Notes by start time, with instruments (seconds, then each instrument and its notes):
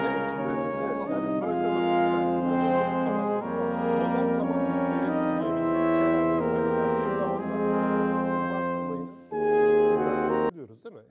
Already playing: trombone C#3, french horn C#4, trumpet C#4 A#4
0.02 tuba C#2
0.37 tuba D#2, french horn C#4, trumpet C#5
0.72 tuba C#2
1.07 tuba C2, french horn D#4, trumpet D#5
1.42 tuba F2, trombone G#3, french horn F4, trumpet G#4 F5
1.76 trumpet A#4
2.09 trumpet C5
2.42 trombone G#3, french horn C4, trumpet C5
3.09 french horn G#3, trumpet G#4
3.42 tuba F2, trombone G3, french horn A#3, trumpet A#4 C#5
3.75 trumpet G#4
4.07 trumpet A#4
4.41 trombone G3, french horn C#4, trumpet A#4 C#5
5.08 french horn D#4, trumpet D#5
5.40 tuba E2, trombone C4, french horn E4, trumpet C5 E5
5.74 trumpet C#5
6.09 trumpet C5
6.40 french horn A#3, trombone C4, trumpet G4 A#4
7.06 french horn G3, trumpet G4
7.39 tuba F2, french horn G#3, trombone C4, trumpet G#4
7.73 trumpet A#4
8.04 trumpet C5
9.32 tuba D#2, trombone C4, trumpet G#4 G#5, french horn G#4
9.97 french horn F#4, trumpet F#5
10.28 trumpet F#4 A#5, french horn A#4